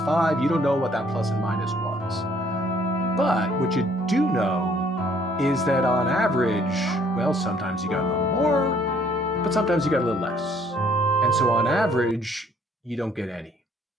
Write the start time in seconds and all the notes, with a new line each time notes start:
Already playing: A2 F#3 E4
0.03 D4
0.49 F#3 D4
0.98 A2 G4
1.49 B3 D4 F4
1.99 F#2 E4
2.51 F#3
2.99 B3
3.50 F#3 A4
3.98 B3 F#4
4.49 F#3
4.98 F#2 E4
5.46 F#3
5.96 B3
6.44 F#3 D4
6.92 B3 G4
7.39 F#3 F#4
7.88 D2 A4
8.39 F3
8.87 C4
9.35 F3
9.78 F2 E5
10.25 C4 G4 D5
10.72 G#2 C5
11.26 D#3
11.70 C4 A#4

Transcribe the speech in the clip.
5. You don't know what that plus and minus was. But what you do know is that on average, well, sometimes you got a little more, but sometimes you got a little less. And so on average, you don't get any.